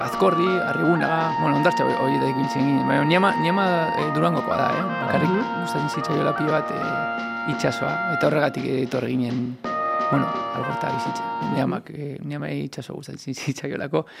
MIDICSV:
0, 0, Header, 1, 3, 480
1, 0, Start_track
1, 0, Key_signature, -2, "major"
1, 0, Tempo, 705882
1, 805, Time_signature, 4, 2, 24, 8
1, 7901, End_track
2, 0, Start_track
2, 0, Title_t, "Bagpipes"
2, 0, Program_c, 0, 109
2, 0, Note_on_c, 0, 46, 89
2, 0, Note_on_c, 0, 58, 89
2, 10, Note_on_c, 0, 77, 64
2, 37, Note_off_c, 0, 77, 0
2, 37, Note_on_c, 0, 75, 64
2, 79, Note_off_c, 0, 75, 0
2, 79, Note_on_c, 0, 74, 91
2, 317, Note_off_c, 0, 74, 0
2, 317, Note_on_c, 0, 77, 98
2, 651, Note_off_c, 0, 77, 0
2, 651, Note_on_c, 0, 82, 92
2, 677, Note_off_c, 0, 82, 0
2, 677, Note_on_c, 0, 80, 92
2, 798, Note_off_c, 0, 80, 0
2, 798, Note_on_c, 0, 82, 104
2, 2712, Note_off_c, 0, 82, 0
2, 2712, Note_on_c, 0, 84, 97
2, 2735, Note_off_c, 0, 84, 0
2, 2735, Note_on_c, 0, 75, 97
2, 3067, Note_off_c, 0, 75, 0
2, 3067, Note_on_c, 0, 77, 89
2, 3094, Note_off_c, 0, 77, 0
2, 3094, Note_on_c, 0, 74, 89
2, 3213, Note_off_c, 0, 74, 0
2, 3213, Note_on_c, 0, 72, 96
2, 3266, Note_off_c, 0, 72, 0
2, 3266, Note_on_c, 0, 77, 62
2, 3290, Note_off_c, 0, 77, 0
2, 3290, Note_on_c, 0, 74, 62
2, 3328, Note_off_c, 0, 74, 0
2, 3328, Note_on_c, 0, 72, 97
2, 3416, Note_off_c, 0, 72, 0
2, 3416, Note_on_c, 0, 70, 60
2, 3452, Note_off_c, 0, 70, 0
2, 3452, Note_on_c, 0, 72, 91
2, 3567, Note_off_c, 0, 72, 0
2, 3567, Note_on_c, 0, 70, 91
2, 3633, Note_off_c, 0, 70, 0
2, 3633, Note_on_c, 0, 72, 72
2, 3681, Note_off_c, 0, 72, 0
2, 3681, Note_on_c, 0, 70, 94
2, 4040, Note_off_c, 0, 70, 0
2, 4040, Note_on_c, 0, 74, 101
2, 4089, Note_off_c, 0, 74, 0
2, 4089, Note_on_c, 0, 75, 82
2, 4140, Note_off_c, 0, 75, 0
2, 4140, Note_on_c, 0, 74, 101
2, 4324, Note_off_c, 0, 74, 0
2, 4324, Note_on_c, 0, 79, 78
2, 4350, Note_off_c, 0, 79, 0
2, 4350, Note_on_c, 0, 77, 78
2, 4403, Note_off_c, 0, 77, 0
2, 4403, Note_on_c, 0, 75, 95
2, 4639, Note_off_c, 0, 75, 0
2, 4639, Note_on_c, 0, 77, 104
2, 5602, Note_off_c, 0, 46, 0
2, 5602, Note_off_c, 0, 58, 0
2, 5602, Note_off_c, 0, 77, 0
2, 6561, Note_on_c, 0, 46, 89
2, 6561, Note_on_c, 0, 58, 89
2, 6561, Note_on_c, 0, 75, 107
2, 6890, Note_off_c, 0, 75, 0
2, 6890, Note_on_c, 0, 77, 96
2, 6914, Note_off_c, 0, 77, 0
2, 6914, Note_on_c, 0, 74, 96
2, 7232, Note_off_c, 0, 74, 0
2, 7232, Note_on_c, 0, 72, 67
2, 7276, Note_off_c, 0, 72, 0
2, 7276, Note_on_c, 0, 70, 84
2, 7901, Note_off_c, 0, 46, 0
2, 7901, Note_off_c, 0, 58, 0
2, 7901, Note_off_c, 0, 70, 0
2, 7901, End_track
3, 0, Start_track
3, 0, Title_t, "Drums"
3, 89, Note_on_c, 9, 38, 71
3, 157, Note_off_c, 9, 38, 0
3, 213, Note_on_c, 9, 38, 30
3, 281, Note_off_c, 9, 38, 0
3, 329, Note_on_c, 9, 35, 54
3, 329, Note_on_c, 9, 38, 94
3, 397, Note_off_c, 9, 35, 0
3, 397, Note_off_c, 9, 38, 0
3, 451, Note_on_c, 9, 38, 29
3, 519, Note_off_c, 9, 38, 0
3, 570, Note_on_c, 9, 38, 27
3, 638, Note_off_c, 9, 38, 0
3, 693, Note_on_c, 9, 38, 70
3, 761, Note_off_c, 9, 38, 0
3, 813, Note_on_c, 9, 35, 55
3, 813, Note_on_c, 9, 38, 94
3, 881, Note_off_c, 9, 35, 0
3, 881, Note_off_c, 9, 38, 0
3, 1049, Note_on_c, 9, 38, 73
3, 1117, Note_off_c, 9, 38, 0
3, 1170, Note_on_c, 9, 38, 26
3, 1238, Note_off_c, 9, 38, 0
3, 1285, Note_on_c, 9, 35, 49
3, 1285, Note_on_c, 9, 38, 85
3, 1353, Note_off_c, 9, 35, 0
3, 1353, Note_off_c, 9, 38, 0
3, 1525, Note_on_c, 9, 38, 26
3, 1593, Note_off_c, 9, 38, 0
3, 1648, Note_on_c, 9, 38, 66
3, 1716, Note_off_c, 9, 38, 0
3, 1762, Note_on_c, 9, 35, 52
3, 1762, Note_on_c, 9, 38, 85
3, 1830, Note_off_c, 9, 35, 0
3, 1830, Note_off_c, 9, 38, 0
3, 2009, Note_on_c, 9, 38, 23
3, 2077, Note_off_c, 9, 38, 0
3, 2125, Note_on_c, 9, 38, 66
3, 2193, Note_off_c, 9, 38, 0
3, 2245, Note_on_c, 9, 35, 43
3, 2245, Note_on_c, 9, 38, 78
3, 2313, Note_off_c, 9, 35, 0
3, 2313, Note_off_c, 9, 38, 0
3, 2484, Note_on_c, 9, 38, 61
3, 2552, Note_off_c, 9, 38, 0
3, 2722, Note_on_c, 9, 35, 54
3, 2722, Note_on_c, 9, 38, 90
3, 2790, Note_off_c, 9, 35, 0
3, 2790, Note_off_c, 9, 38, 0
3, 2962, Note_on_c, 9, 38, 73
3, 3030, Note_off_c, 9, 38, 0
3, 3201, Note_on_c, 9, 35, 51
3, 3201, Note_on_c, 9, 38, 96
3, 3269, Note_off_c, 9, 35, 0
3, 3269, Note_off_c, 9, 38, 0
3, 3446, Note_on_c, 9, 38, 28
3, 3514, Note_off_c, 9, 38, 0
3, 3562, Note_on_c, 9, 38, 76
3, 3630, Note_off_c, 9, 38, 0
3, 3679, Note_on_c, 9, 35, 66
3, 3679, Note_on_c, 9, 38, 101
3, 3747, Note_off_c, 9, 35, 0
3, 3747, Note_off_c, 9, 38, 0
3, 3923, Note_on_c, 9, 38, 79
3, 3991, Note_off_c, 9, 38, 0
3, 4158, Note_on_c, 9, 35, 58
3, 4158, Note_on_c, 9, 38, 102
3, 4226, Note_off_c, 9, 35, 0
3, 4226, Note_off_c, 9, 38, 0
3, 4402, Note_on_c, 9, 38, 83
3, 4470, Note_off_c, 9, 38, 0
3, 4521, Note_on_c, 9, 38, 28
3, 4589, Note_off_c, 9, 38, 0
3, 4642, Note_on_c, 9, 35, 63
3, 4642, Note_on_c, 9, 38, 103
3, 4710, Note_off_c, 9, 35, 0
3, 4710, Note_off_c, 9, 38, 0
3, 4881, Note_on_c, 9, 38, 83
3, 4949, Note_off_c, 9, 38, 0
3, 5000, Note_on_c, 9, 38, 29
3, 5068, Note_off_c, 9, 38, 0
3, 5117, Note_on_c, 9, 35, 60
3, 5117, Note_on_c, 9, 38, 101
3, 5185, Note_off_c, 9, 35, 0
3, 5185, Note_off_c, 9, 38, 0
3, 5358, Note_on_c, 9, 38, 82
3, 5426, Note_off_c, 9, 38, 0
3, 5595, Note_on_c, 9, 35, 70
3, 5595, Note_on_c, 9, 38, 104
3, 5663, Note_off_c, 9, 35, 0
3, 5663, Note_off_c, 9, 38, 0
3, 5832, Note_on_c, 9, 38, 86
3, 5900, Note_off_c, 9, 38, 0
3, 6073, Note_on_c, 9, 35, 58
3, 6073, Note_on_c, 9, 38, 113
3, 6141, Note_off_c, 9, 35, 0
3, 6141, Note_off_c, 9, 38, 0
3, 6319, Note_on_c, 9, 38, 91
3, 6387, Note_off_c, 9, 38, 0
3, 6558, Note_on_c, 9, 35, 67
3, 6558, Note_on_c, 9, 38, 107
3, 6626, Note_off_c, 9, 35, 0
3, 6626, Note_off_c, 9, 38, 0
3, 6798, Note_on_c, 9, 38, 86
3, 6866, Note_off_c, 9, 38, 0
3, 7034, Note_on_c, 9, 35, 59
3, 7034, Note_on_c, 9, 38, 105
3, 7102, Note_off_c, 9, 35, 0
3, 7102, Note_off_c, 9, 38, 0
3, 7158, Note_on_c, 9, 38, 36
3, 7226, Note_off_c, 9, 38, 0
3, 7278, Note_on_c, 9, 38, 28
3, 7346, Note_off_c, 9, 38, 0
3, 7399, Note_on_c, 9, 38, 78
3, 7467, Note_off_c, 9, 38, 0
3, 7518, Note_on_c, 9, 35, 66
3, 7518, Note_on_c, 9, 38, 101
3, 7586, Note_off_c, 9, 35, 0
3, 7586, Note_off_c, 9, 38, 0
3, 7759, Note_on_c, 9, 38, 78
3, 7827, Note_off_c, 9, 38, 0
3, 7901, End_track
0, 0, End_of_file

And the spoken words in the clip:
azkorri, arrigunaga, bueno, ondartza hori da ibiltzen ginen. Baina niama, niama e, durangokoa da, eh? Bakarrik gustatzen zitzaiola pilo bat e, itxasoa. Eta horregatik etorre ginen, bueno, algorta bizitzea. Neamak, e, neama itxaso gustatzen zitzaiolako.